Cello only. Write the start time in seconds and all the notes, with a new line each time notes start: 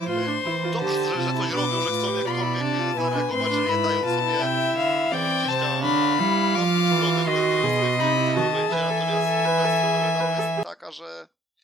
0.09 A2
0.46 E3
0.82 D3
1.18 C3
1.54 B2
1.90 A2
2.26 B2
2.61 C3
2.97 B2
3.33 A2
3.69 G#2
4.05 B2
4.41 C3
4.76 D3
5.12 E3
5.48 C3
5.84 D3
6.19 G3
6.55 F3
6.91 E3
7.27 D#3
7.63 B2
8.00 C3
8.36 D#3
8.73 E3